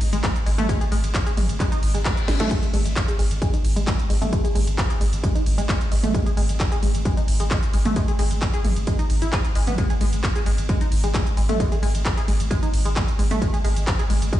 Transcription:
0.01 G#1, open hi-hat, ride
0.13 G#1 G#3, closed hi-hat, ride
0.24 G#3, kick, clap, closed hi-hat, ride
0.36 closed hi-hat, ride
0.46 G#1 G#3, open hi-hat, ride
0.58 G#1 A3, closed hi-hat, mid tom, ride
0.69 G#3, kick, closed hi-hat, ride
0.81 G#4, closed hi-hat, ride
0.92 G#1 G#3, open hi-hat, ride
1.04 G#1, closed hi-hat, ride
1.14 kick, clap, closed hi-hat, ride
1.26 G#4, closed hi-hat, ride
1.37 G#1 G#3, mid tom, open hi-hat, ride
1.49 G#1, closed hi-hat, ride
1.60 G#3, kick, clap, closed hi-hat, ride, reverse cymbal
1.72 D#4, closed hi-hat, ride
1.83 G#1, open hi-hat, ride
1.94 G#1 G#3, closed hi-hat, ride
2.05 G#3, kick, clap, closed hi-hat, ride
2.17 closed hi-hat, ride
2.28 G#1 G#3, snare, open hi-hat, ride
2.40 G#1 A3, snare, closed hi-hat, mid tom, ride
2.51 G#3, kick, closed hi-hat, crash, ride
2.63 G#4, closed hi-hat, ride
2.74 G#1 G#3, open hi-hat, ride
2.86 G#1, closed hi-hat, ride
2.96 kick, clap, closed hi-hat, ride
3.08 G#4, closed hi-hat, ride
3.19 G#1 G#3, open hi-hat, ride
3.31 G#1, closed hi-hat, ride
3.42 G#3, kick, closed hi-hat, ride
3.54 D#4, closed hi-hat, ride
3.65 G#1, open hi-hat, ride
3.76 G#1 G#3, closed hi-hat, ride
3.87 G#3, kick, clap, closed hi-hat, ride
3.99 closed hi-hat, ride
4.10 G#1 G#3, open hi-hat, ride
4.22 G#1 A3, closed hi-hat, mid tom, ride
4.33 G#3, kick, closed hi-hat, ride
4.44 G#4, closed hi-hat, ride
4.55 G#1 G#3, open hi-hat, ride
4.67 G#1, closed hi-hat, ride
4.78 kick, clap, closed hi-hat, ride
4.90 G#4, closed hi-hat, ride
5.01 G#1 G#3, open hi-hat, ride
5.13 G#1, closed hi-hat, ride
5.23 G#3, kick, closed hi-hat, ride
5.35 D#4, closed hi-hat, ride
5.46 G#1, open hi-hat, ride
5.58 G#1 G#3, closed hi-hat, ride
5.69 G#3, kick, clap, closed hi-hat, ride
5.81 closed hi-hat, ride
5.92 G#1 G#3, open hi-hat, ride
6.03 G#1 A3, closed hi-hat, mid tom, ride
6.14 G#3, kick, closed hi-hat, ride
6.26 G#4, closed hi-hat, ride
6.37 G#1 G#3, open hi-hat, ride
6.49 G#1, closed hi-hat, ride
6.60 kick, clap, closed hi-hat, ride
6.72 G#4, closed hi-hat, ride
6.83 G#1 G#3, open hi-hat, ride
6.95 G#1, closed hi-hat, ride
7.05 G#3, kick, closed hi-hat, ride
7.17 D#4, closed hi-hat, ride
7.28 G#1, open hi-hat, ride
7.40 G#1 G#3, closed hi-hat, ride
7.51 G#3, kick, clap, closed hi-hat, ride
7.63 closed hi-hat, ride
7.74 G#1 G#3, open hi-hat, ride
7.85 G#1 A3, closed hi-hat, mid tom, ride
7.96 G#3, kick, closed hi-hat, ride
8.08 G#4, closed hi-hat, ride
8.19 G#1 G#3, open hi-hat, ride
8.31 G#1, closed hi-hat, ride
8.42 kick, clap, closed hi-hat, ride
8.54 G#4, closed hi-hat, ride
8.65 G#1 G#3, mid tom, open hi-hat, ride
8.76 G#1, closed hi-hat, ride
8.87 G#3, kick, closed hi-hat, ride
8.99 D#4, closed hi-hat, ride
9.10 G#1, open hi-hat, ride
9.22 G#1 E4, closed hi-hat, ride
9.33 G#4, kick, clap, closed hi-hat, ride
9.45 closed hi-hat, ride
9.55 G#1 G#3, open hi-hat, ride
9.67 G#1 B3, closed hi-hat, mid tom, ride
9.78 G#3, kick, closed hi-hat, ride
9.90 G#4, closed hi-hat, ride
10.01 G#1 G#3, open hi-hat, ride
10.13 G#1, closed hi-hat, ride
10.24 kick, clap, closed hi-hat, ride
10.36 G#4, closed hi-hat, ride
10.46 G#1 G#3, open hi-hat, ride
10.58 G#1, closed hi-hat, ride
10.69 G#3, kick, closed hi-hat, ride
10.81 D#4, closed hi-hat, ride
10.92 G#1, open hi-hat, ride
11.04 G#1 G#3, closed hi-hat, ride
11.14 G#3, kick, clap, closed hi-hat, ride
11.26 closed hi-hat, ride
11.37 G#1 G#3, open hi-hat, ride
11.49 G#1 A3, closed hi-hat, mid tom, ride
11.60 G#3, kick, closed hi-hat, ride
11.72 G#4, closed hi-hat, ride
11.83 G#1 G#3, open hi-hat, ride
11.94 G#1, closed hi-hat, ride
12.05 kick, clap, closed hi-hat, ride
12.17 G#4, closed hi-hat, ride
12.28 G#1 G#3, open hi-hat, ride
12.40 G#1, closed hi-hat, ride
12.51 G#3, kick, closed hi-hat, ride
12.63 D#4, closed hi-hat, ride
12.74 G#1, open hi-hat, ride
12.85 G#1 G#3, closed hi-hat, ride
12.96 G#3, kick, clap, closed hi-hat, ride
13.08 closed hi-hat, ride
13.19 G#1 G#3, open hi-hat, ride
13.31 G#1 A3, closed hi-hat, mid tom, ride
13.42 G#3, kick, closed hi-hat, ride
13.54 G#4, closed hi-hat, ride
13.64 G#1 G#3, open hi-hat, ride
13.76 G#1, closed hi-hat, ride
13.87 kick, clap, closed hi-hat, ride
13.99 G#4, closed hi-hat, ride
14.10 G#1 G#3, open hi-hat, ride
14.22 G#1, closed hi-hat, ride
14.33 G#3, kick, closed hi-hat, ride

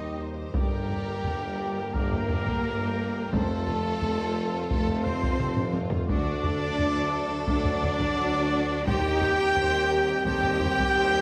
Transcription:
Already playing: D#2 D#3 G3 D#4 G4 D#5 D#6
0.01 G4 D#5
0.19 D#4 C5
0.36 G4 D#5
0.53 G1 G2 D3 G3 A#3 G4 A#4 D5 G5, taiko
0.71 A#4 G5
0.89 G4 D5, taiko low
1.06 A#4 G5
1.23 G1 G2 G4 D5, taiko low
1.41 A#4 G5
1.59 G4 D5
1.77 A#4 G5
1.92 G1 G2 A#3 G4 A#4 A#5, taiko
1.96 G4 D5
2.12 A#4 G5, taiko low
2.29 G4 D5, taiko low
2.47 A#4 G5, taiko
2.62 G1 G2 G4 A#4
2.66 D5
2.83 A#4 G5
3.01 G4 D5
3.17 A#4 G5
3.31 F1 F2 F3 A3 A4 C5 A5, taiko
3.35 C4 A4
3.51 F4 C5
3.65 C4 F4 A4, taiko low
3.86 F4 C5
4.01 F1 F2 C4 A4, taiko low
4.19 F4 C5
4.36 C4 A4
4.54 F4 C5
4.70 F1 F2 A3 C4 A4 A5, taiko
4.88 F4 C5, taiko low
5.03 C4 A4 C5 C6, taiko low
5.23 F4 C5, taiko
5.39 F1 F2 C4 A4, taiko mid
5.57 F4 C5, taiko low-mid
5.73 C4 F4 A4, taiko low-mid
5.91 F4 C5, taiko low
6.08 D2 F#3 D4 F#4 A4 D5 D6, taiko
6.27 F#4 D5
6.44 D4 A4, taiko low
6.61 F#4 D5
6.78 D2 D4 A4, taiko low
6.96 F#4 D5
7.12 D4 A4
7.29 F#4 D5
7.47 D2 D4 A4 D5 D6, taiko
7.65 F#4 D5, taiko low
7.82 D4 A4, taiko low
8.00 F#4 D5, taiko
8.16 D2 D4 F#4 A4
8.35 F#4 D5
8.52 D4 A4
8.70 F#4 D5
8.86 D#2 G3 C4 D#4 G4 C5 G5 G6, taiko
9.04 G4 D#5
9.22 D#4 C5, taiko low
9.40 G4 D#5
9.57 D#2 D#4 C5, taiko low
9.75 G4 D#5
9.90 D#4 A#4 C5
10.09 G4 D#5
10.25 D#2 D#4 G4 A4 C5 G5 G6, taiko
10.43 G4 D#5, taiko low
10.60 D#4 G4 C5, taiko low
10.77 G4 D#5, taiko
10.94 D#2 D#4 C5
11.12 G4 D#5

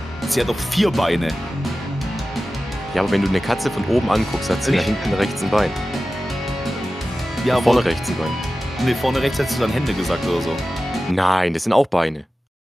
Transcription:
Already playing: D#1 D#2 A#2 D#3
0.21 F#1 F#2 C#3 F#3, snare, crash
0.40 C#1 C#2 G#2 C#3, kick
0.57 B1 B2 F#3 B3, kick, crash
0.75 C#1 C#2 G#2
0.92 E1 E2 B2 E3, snare, crash
1.10 C#1 C#2 G#2
1.29 F#1 F#2 C#3 F#3, kick, crash
1.47 F#1 F#2 C#3
1.63 E1 E2 B2 E3, snare, crash
1.67 E3
1.81 F#1 F#2 C#3
2.01 A1 A2 E3 A3, kick, crash
2.18 G#1 G#2 D#3 G#3, kick
2.35 F#1 F#2 C#3 F#3, snare, crash
2.54 C#2 C#3 G#3 C#4, kick
2.72 G#1 G#2 D#3 G#3, kick, crash
3.06 B1 B2 F#3 B3, snare, crash
3.25 F#1 F#2 C#3 F#3, kick
3.42 G#1 G#2 D#3 G#3, snare
3.62 high tom
3.79 mid tom
3.96 F#1 F#2 C#3 F#3, floor tom
4.15 F#1 F#2 C#3 F#3 C#4 F#4, kick, crash
4.23 C#4 F#4
4.31 F#2 C#3 C#4 F#4, kick, ride
4.35 F#3 C#4 F#4 C#5
4.46 C#2 C#4 F#4
4.51 F#2 C#3 F#3 F#4, snare, ride
4.55 C#4
4.62 C#4 F#4
4.68 F#1 F#2 C#3 F#3 C#4 F#4, ride
4.77 C#4 F#4
4.86 F#1 F#2 C#3 F#3 C#4 E4 F#4, kick, ride
4.90 C#4 F#4 E5
5.02 F#1 C#4 F#4 F#5, kick, ride
5.06 F#2 C#3 F#3 C#4 F#4
5.17 C#4 F#4
5.21 F#1 F#2 C#3 F#3 C#4 G#4 G#5, snare, ride
5.26 F#4
5.32 C#4 F#4
5.39 F#1 F#2 C#3 F#3 C#4 F#4 F#5, ride
5.48 C#4 F#4
5.57 F#1 F#2 C#3 F#3 C#4 F#4, kick, ride
5.65 C#4 F#4
5.72 F#1 C#4 F#4, ride
5.76 F#2 C#3 F#3 C#4, kick
5.81 F#4
5.87 C#4 F#4
5.94 F#1 F#2 C#3 F#3 C#4 D#4 F#4 D#5, snare, ride
6.02 C#4 F#4
6.09 F#1 F#2 C#3 C#4 F#4, ride
6.14 F#3 C#4 F#4
6.25 C#4 F#4
6.29 F#1 F#2 C#3 F#3 C#4 C#5, kick, ride
6.34 F#4
6.40 C#4 F#4
6.47 F#1 F#2 C#3 F#3 C#4 F#4, kick, ride
6.55 C#4 F#4
6.63 F#1 F#2 C#4 F#4, snare, ride
6.67 C#3 F#3 C#4 F#4
6.79 F#2 C#4 F#4
6.84 F#2 C#3 F#3 C#4 F#4, ride
6.92 C#4 F#4
7.00 E1 E2 B2 E3 B3 E4, kick, crash
7.08 B3 E4
7.16 B3 E4, kick, ride
7.20 E2 B2 E3 B3 E4 E5
7.24 E4
7.30 B3 E4
7.36 B1 E2 B2 E3 B3 E4, snare, ride
7.45 B3 E4
7.53 E1 E2 B2 E3 B3 E4, ride
7.60 B3 E4
7.68 B3 E4 A4 A5
7.73 E1 E2 B2 E3 B3 E4, kick, ride
7.83 B3 E4
7.88 E1 E2 B2 B3 E4 G#4 G#5, kick, ride
7.92 E3
7.98 B3 E4
8.05 E1 E2 B2 E3 B3 E4, snare, ride
8.13 B3 E4
8.21 E1 B3 E4 B4 B5
8.26 E2 B2 E3 B3 E4, ride
8.35 B3 E4
8.42 E1 E2 B2 E3 B3 E4 G#4 G#5, kick, ride
8.52 B3 E4
8.59 E1 E2 B3 E4, kick, ride
8.63 B2 E3 B3
8.69 E4
8.75 E1 B3 E4 F#4 F#5, snare, ride
8.81 E2 B2 E3 B3 E4
8.89 B3 E4
8.95 E1 E2 B2 E3 B3 E4 E5, ride
9.00 E4
9.04 B3
9.09 B3 E4
9.13 E1 E2 B2 E3 E4, kick, ride
9.20 B3 E4
9.28 B3
9.32 E1 E2 B2 E3 B3 E4, kick, ride
9.41 B3 E4
9.47 E1 B3 E4, snare, ride
9.51 E2 B2 E3
9.56 B3 E4
9.64 B3 E4
9.68 E2 B2 E3 E4, ride
9.73 B3
9.79 B3 E4
9.86 F#1 F#2 C#3 F#3 C#4 F#4, kick, crash
9.93 C#4 F#4
10.01 F#2 C#4 F#4, kick, ride
10.05 C#3 F#3 C#4 C#5
10.10 C#4 F#4
10.19 C#2 C#4 F#4, snare, ride
10.24 F#2 C#3 F#3 C#4 F#4
10.35 C#4 F#4
10.40 F#1 F#2 C#3 F#3 C#4 F#4, ride
10.50 C#4 F#4
10.58 F#1 F#2 C#3 F#3 C#4 E4 F#4 E5, kick, ride
10.65 C#4 F#4
10.73 F#1 C#4 F#4, kick, ride
10.78 F#2 C#3 F#3 C#4 F#4 F#5
10.88 C#4 F#4
10.93 F#1 F#2 C#3 F#3 C#4 G#4 G#5, snare, ride
10.98 F#4
11.04 C#4 F#4

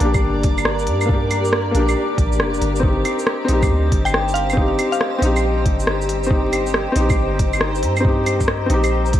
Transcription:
Already playing: A#3 D4 G4 A#4 D5 A#5 D6
0.00 A#1 D4, open hi-hat
0.05 G4
0.14 kick, claves, shaker
0.22 G1
0.43 kick, open hi-hat
0.58 claves, shaker
0.65 cross-stick
0.79 shaker
0.87 G2, open hi-hat
1.01 claves, shaker
1.06 A#3 D4, kick
1.14 G4
1.31 open hi-hat, claves, shaker
1.45 shaker
1.53 cross-stick
1.71 A#1 A#3 D4, open hi-hat
1.79 G4
1.89 claves, shaker
2.18 A1, kick, open hi-hat
2.32 shaker
2.40 F1, cross-stick
2.54 shaker
2.61 G1, open hi-hat
2.76 C4, shaker
2.83 G1 D#4 C5 G5 C6, kick
2.88 G4
3.05 open hi-hat, claves, shaker
3.19 shaker
3.27 cross-stick
3.45 C4, open hi-hat
3.49 A#1 D#4
3.53 G4
3.63 kick, claves, shaker
3.70 D2
3.92 G1, kick, open hi-hat
4.05 G5, claves, shaker
4.14 cross-stick
4.28 shaker
4.34 F5, open hi-hat
4.50 C4, claves, shaker
4.57 D#4, kick
4.61 G4
4.79 open hi-hat, claves, shaker
4.92 F5, shaker
5.01 cross-stick
5.18 A#1 C4 D#4, open hi-hat
5.26 G4
5.36 claves, shaker
5.65 G1, kick, open hi-hat
5.80 shaker
5.87 cross-stick
6.02 shaker
6.09 open hi-hat
6.24 C4, shaker
6.30 D#4 A#5, kick
6.35 G4
6.53 open hi-hat, claves, shaker
6.67 shaker
6.74 cross-stick
6.92 A#1 C4, open hi-hat
6.96 D#4 G4
7.10 kick, claves, shaker
7.18 G1
7.39 kick, open hi-hat
7.53 claves, shaker
7.61 cross-stick
7.75 shaker
7.83 G2, open hi-hat
7.97 C4, claves, shaker
8.05 D#4 G4, kick
8.26 open hi-hat, claves, shaker
8.41 kick, shaker
8.48 cross-stick
8.66 A#1 C4 D#4, open hi-hat
8.74 G4
8.84 open hi-hat, claves, shaker
9.06 shaker
9.13 A1, kick, open hi-hat

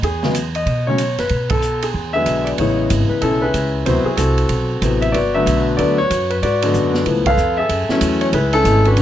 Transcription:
0.02 E2 G#4, kick, ride
0.23 C#3 F#3 G#3 B3, snare
0.35 hi-hat pedal, ride
0.55 D#5, ride
0.66 B2, kick, ride
0.87 C#3 F#3 G#3 C#4 C#5
0.98 hi-hat pedal, ride
1.19 F#2 B4, snare, ride
1.29 B2, kick, ride
1.50 A4, kick, ride
1.62 hi-hat pedal
1.82 G#4, ride
1.94 E2, kick
2.13 D3 F#3 G#3 B3 G#4 B4 E5
2.26 B1, hi-hat pedal, ride
2.45 D5, ride
2.58 A1 C#3 E3 G#3 B3 E4 G#4 C#5, kick, ride
2.90 G#1, kick, hi-hat pedal, ride
3.09 B4, muted upright bass stroke
3.22 B1 C#4 E4 A4, kick, ride
3.42 E4 G#4 B4
3.54 C#2, kick, hi-hat pedal, ride
3.86 D2 C3 E3 F#3 B3 E4 F#4 C5, kick, ride
4.05 G#4, muted upright bass stroke
4.17 C2 C4 F#4 A4, kick, hi-hat pedal, ride
4.38 ride
4.49 B1, kick, ride
4.82 A1 C3 E3 F#3 B3, kick, hi-hat pedal, ride
5.02 E5, ride
5.12 G1 F#4 B4 D5, kick, ride
5.34 D3 F#3 A3 B3 B4 E5
5.46 B1, kick, hi-hat pedal, ride
5.77 D2 D3 F#3 A3 B3 F#4 B4 D5, kick, ride
5.98 F#4 C#5
6.10 F#2, kick, hi-hat pedal, ride
6.30 B4, ride
6.43 G#2 F#4 B4 D5, kick, ride
6.62 D3 F#3 G#3 B3, ride
6.74 F#2, kick, hi-hat pedal
6.94 snare
7.05 C#2 E3 F3 A3 B3, kick, ride
7.26 A4 B4 F5, kick, ride
7.37 F2, hi-hat pedal
7.57 G#4 A4 E5
7.69 F#2, kick, ride
7.89 E3 F#3 A3 C#4, muted upright bass stroke, snare
8.01 E2, kick, hi-hat pedal, ride
8.21 C#5, ride
8.33 C#2 E4 G#4 B4, kick, ride
8.53 C#4 E4 A4, ride
8.64 G#1 E3 G#3 A3 E4, kick, hi-hat pedal, ride
8.85 D4 F#4 B4, ride
8.96 B1 D3 F#3 A3, kick, ride

